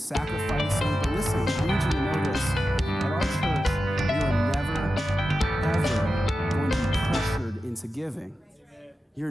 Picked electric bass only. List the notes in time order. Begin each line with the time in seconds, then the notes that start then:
0.17 A1
0.48 G1
0.70 A1
1.04 G1
1.25 A1
1.57 A1
1.68 C2
2.12 G2
2.34 C2
2.67 B1
2.88 G2
3.22 G2
3.43 B1
3.66 G1
3.97 F1
4.19 G1
4.54 F1
4.74 G1
5.07 G1
5.29 G1
5.41 A1
5.61 E2
5.83 A1
6.16 G1
6.39 E2
6.72 G1
6.94 A1
7.16 A1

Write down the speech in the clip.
sacrificing. But listen, I need you to know this. At our church, you are never, ever going to be pressured into giving. You're